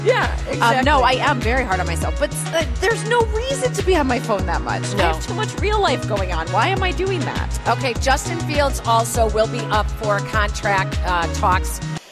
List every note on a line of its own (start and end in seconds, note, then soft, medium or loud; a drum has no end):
0.00 0.25 C#3 loud
0.00 1.70 C#3 medium
0.00 1.70 G#3 medium
0.00 1.68 B3 medium
0.00 0.25 C#4 medium
0.00 0.25 E4 medium
0.00 1.70 E4 medium
0.00 0.25 G#4 medium
0.00 0.25 B4 medium
0.09 0.19 E4 medium
0.09 0.19 B4 medium
0.09 clap medium
0.09 closed hi-hat medium
0.09 shaker medium
0.23 0.42 C#2 loud
0.23 muted clean electric guitar stroke soft
0.23 kick loud
0.23 clap loud
0.23 shaker medium
0.38 closed hi-hat medium
0.38 shaker medium
0.53 0.72 C#3 loud
0.53 0.64 C#4 medium
0.53 0.75 B4 medium
0.53 open hi-hat medium
0.53 shaker medium
0.68 0.79 B3 medium
0.68 closed hi-hat medium
0.68 shaker medium
0.83 1.02 C#2 loud
0.83 0.93 C#4 medium
0.83 kick loud
0.83 shaker medium
0.98 closed hi-hat medium
0.98 shaker medium
1.12 1.22 C#3 loud
1.12 1.58 C#4 medium
1.12 1.58 E4 medium
1.12 1.58 G#4 medium
1.12 1.59 B4 medium
1.12 1.34 D#5 medium
1.12 muted clean electric guitar stroke soft
1.12 open hi-hat medium
1.12 shaker medium
1.27 1.37 C#3 loud
1.27 1.38 D#4 medium
1.27 closed hi-hat medium
1.27 shaker medium
1.42 1.61 C#2 loud
1.42 1.53 D#5 medium
1.42 kick loud
1.42 clap loud
1.42 shaker medium
1.57 1.68 D#4 medium
1.57 closed hi-hat medium
1.57 shaker medium
1.72 2.10 D#2 loud
1.72 4.37 D#3 medium
1.72 2.67 C#4 medium
1.72 4.37 C#4 medium
1.72 2.67 D#4 medium
1.72 6.73 F#4 medium
1.72 2.67 F#4 medium
1.72 9.10 A#4 medium
1.72 2.67 A#4 medium
1.72 1.83 C#5 medium
1.72 muted clean electric guitar stroke soft
1.72 open hi-hat medium
1.72 shaker medium
1.87 1.97 C#4 medium
1.87 closed hi-hat medium
1.87 shaker medium
2.02 2.12 D#4 medium
2.02 2.12 C#5 loud
2.02 kick loud
2.02 shaker medium
2.16 closed hi-hat medium
2.16 shaker medium
2.31 2.51 D#3 loud
2.31 muted clean electric guitar stroke soft
2.31 open hi-hat medium
2.31 shaker soft
2.46 2.57 F#4 medium
2.46 2.57 A#4 medium
2.46 clap medium
2.46 closed hi-hat medium
2.46 shaker medium
2.61 2.80 D#2 loud
2.61 muted clean electric guitar stroke soft
2.61 kick loud
2.61 clap loud
2.61 shaker medium
2.76 closed hi-hat medium
2.76 shaker medium
2.91 3.10 D#3 loud
2.91 3.01 C#4 medium
2.91 3.12 G#4 medium
2.91 open hi-hat medium
2.91 shaker medium
3.05 3.16 A#3 medium
3.05 closed hi-hat medium
3.05 shaker medium
3.20 3.40 D#2 loud
3.20 3.31 C#4 medium
3.20 kick loud
3.20 shaker medium
3.35 closed hi-hat medium
3.35 shaker medium
3.50 3.60 D#3 loud
3.50 3.96 C#4 medium
3.50 3.96 D#4 medium
3.50 3.92 F#4 medium
3.50 3.96 F#4 medium
3.50 3.96 A#4 medium
3.50 muted clean electric guitar stroke soft
3.50 open hi-hat medium
3.50 shaker medium
3.65 3.74 D#3 medium
3.65 3.75 D#4 medium
3.65 closed hi-hat medium
3.65 shaker medium
3.79 4.11 D#2 loud
3.79 kick loud
3.79 clap loud
3.79 shaker medium
3.95 4.05 D#4 medium
3.95 closed hi-hat medium
3.95 shaker medium
4.09 4.29 D#3 loud
4.09 muted clean electric guitar stroke soft
4.09 open hi-hat medium
4.09 shaker medium
4.24 4.35 A#3 medium
4.24 closed hi-hat medium
4.24 shaker medium
4.39 4.58 B1 loud
4.39 9.10 D#3 medium
4.39 5.00 B3 medium
4.39 4.50 B3 medium
4.39 11.18 B3 medium
4.39 5.00 D#4 medium
4.39 5.00 F#4 medium
4.39 5.01 A#4 medium
4.39 4.50 C#5 loud
4.39 kick loud
4.39 shaker medium
4.54 closed hi-hat medium
4.54 shaker medium
4.69 5.00 B2 loud
4.69 muted clean electric guitar stroke soft
4.69 open hi-hat medium
4.69 shaker soft
4.84 4.94 D#4 medium
4.84 4.94 B4 medium
4.84 clap medium
4.84 closed hi-hat medium
4.84 shaker medium
4.98 5.18 B1 loud
4.98 muted clean electric guitar stroke soft
4.98 kick loud
4.98 clap loud
4.98 shaker medium
5.13 closed hi-hat medium
5.13 shaker medium
5.28 5.48 B2 loud
5.28 5.39 B3 medium
5.28 5.50 B4 medium
5.28 open hi-hat medium
5.28 shaker medium
5.43 5.54 A#3 medium
5.43 closed hi-hat medium
5.43 shaker medium
5.58 5.77 B1 loud
5.58 5.68 C#4 medium
5.58 kick loud
5.58 shaker medium
5.73 closed hi-hat medium
5.73 shaker medium
5.87 5.97 B2 loud
5.87 6.33 B3 medium
5.87 6.33 D#4 medium
5.87 6.34 F#4 medium
5.87 6.34 A#4 medium
5.87 6.09 D#5 medium
5.87 muted clean electric guitar stroke soft
5.87 open hi-hat medium
5.87 shaker medium
6.02 6.12 B2 loud
6.02 6.13 D#4 medium
6.02 closed hi-hat medium
6.02 shaker medium
6.17 6.36 B1 loud
6.17 6.28 D#5 medium
6.17 kick loud
6.17 clap loud
6.17 shaker medium
6.32 6.43 D#4 medium
6.32 closed hi-hat medium
6.32 shaker medium
6.47 6.78 B2 loud
6.47 6.58 C#5 medium
6.47 muted clean electric guitar stroke soft
6.47 open hi-hat medium
6.47 shaker medium
6.62 6.72 C#4 medium
6.62 closed hi-hat medium
6.62 shaker medium
6.76 6.96 B1 loud
6.76 7.38 B3 medium
6.76 6.87 B3 loud
6.76 7.38 D#4 medium
6.76 7.38 F#4 medium
6.76 9.12 G#4 medium
6.76 7.38 A#4 medium
6.76 6.87 C#5 loud
6.76 kick loud
6.76 shaker medium
6.92 closed hi-hat medium
6.92 shaker medium
7.06 7.26 B2 loud
7.06 muted clean electric guitar stroke soft
7.06 open hi-hat medium
7.06 shaker soft
7.21 7.32 D#4 medium
7.21 7.32 B4 medium
7.21 clap medium
7.21 closed hi-hat medium
7.21 shaker medium
7.36 7.55 B1 loud
7.36 muted clean electric guitar stroke soft
7.36 kick loud
7.36 clap loud
7.36 shaker medium
7.51 closed hi-hat medium
7.51 shaker medium
7.66 7.85 B2 loud
7.66 7.76 B3 medium
7.66 7.88 B4 medium
7.66 open hi-hat medium
7.66 shaker medium
7.81 7.91 A#3 medium
7.81 closed hi-hat medium
7.81 shaker medium
7.95 8.15 B1 loud
7.95 8.06 C#4 medium
7.95 kick loud
7.95 shaker medium
8.10 closed hi-hat medium
8.10 shaker medium
8.25 8.35 B2 medium
8.25 8.71 B3 medium
8.25 8.71 D#4 medium
8.25 8.67 F#4 medium
8.25 8.71 F#4 medium
8.25 8.71 A#4 medium
8.25 muted clean electric guitar stroke soft
8.25 open hi-hat medium
8.25 shaker medium
8.40 8.50 B2 loud
8.40 8.51 D#4 medium
8.40 closed hi-hat medium
8.40 shaker medium
8.55 8.74 B1 loud
8.55 kick loud
8.55 clap loud
8.55 shaker medium
8.70 8.80 D#4 medium
8.70 closed hi-hat medium
8.70 shaker medium
8.85 9.04 B2 loud
8.85 muted clean electric guitar stroke soft
8.85 open hi-hat medium
8.85 shaker medium
8.99 9.10 A#3 medium
8.99 closed hi-hat medium
8.99 shaker medium
9.14 9.34 C#2 loud
9.14 11.98 C#3 medium
9.14 11.20 G#3 medium
9.14 9.76 C#4 medium
9.14 9.25 C#4 medium
9.14 9.76 E4 medium
9.14 11.20 E4 medium
9.14 9.76 G#4 medium
9.14 9.76 B4 medium
9.14 9.25 C#5 loud
9.14 kick loud
9.14 shaker medium
9.29 closed hi-hat medium
9.29 shaker medium
9.44 9.75 C#3 loud
9.44 muted clean electric guitar stroke soft
9.44 open hi-hat medium
9.44 shaker soft
9.59 9.70 E4 medium
9.59 9.70 B4 medium
9.59 clap medium
9.59 closed hi-hat medium
9.59 shaker medium
9.74 9.93 C#2 loud
9.74 muted clean electric guitar stroke soft
9.74 kick loud
9.74 clap loud
9.74 shaker medium
9.89 closed hi-hat medium
9.89 shaker soft
10.03 10.23 C#3 loud
10.03 10.14 C#4 medium
10.03 10.25 B4 medium
10.03 open hi-hat medium
10.03 shaker medium
10.18 10.29 B3 medium
10.18 closed hi-hat medium
10.18 shaker medium
10.33 10.53 C#2 loud
10.33 10.44 C#4 medium
10.33 kick loud
10.33 shaker medium
10.48 closed hi-hat medium
10.48 shaker medium
10.63 10.73 C#3 loud
10.63 11.09 C#4 medium
10.63 11.09 E4 medium
10.63 11.09 G#4 medium
10.63 11.09 A#4 medium
10.63 10.85 D#5 medium
10.63 muted clean electric guitar stroke soft
10.63 open hi-hat medium
10.63 shaker medium
10.78 10.87 C#3 loud
10.78 10.88 D#4 medium
10.78 closed hi-hat medium
10.78 shaker medium
10.92 11.12 C#2 loud
10.92 11.03 D#5 medium
10.92 kick loud
10.92 clap loud
10.92 shaker medium
11.07 11.18 D#4 medium
11.07 closed hi-hat medium
11.07 shaker medium
11.22 11.61 D#2 loud
11.22 11.98 F#3 medium
11.22 11.98 A#3 medium
11.22 11.98 C#4 medium
11.22 11.98 D#4 medium
11.22 11.98 F#4 medium
11.22 11.98 A#4 medium
11.22 11.33 C#5 medium
11.22 muted clean electric guitar stroke soft
11.22 open hi-hat medium
11.22 shaker medium
11.37 11.48 C#4 medium
11.37 closed hi-hat medium
11.37 shaker medium
11.52 11.63 D#4 loud
11.52 11.63 A#4 loud
11.52 kick loud
11.52 shaker medium
11.67 closed hi-hat medium
11.67 shaker medium
11.82 11.98 D#3 medium
11.82 muted clean electric guitar stroke soft
11.82 open hi-hat medium
11.82 shaker soft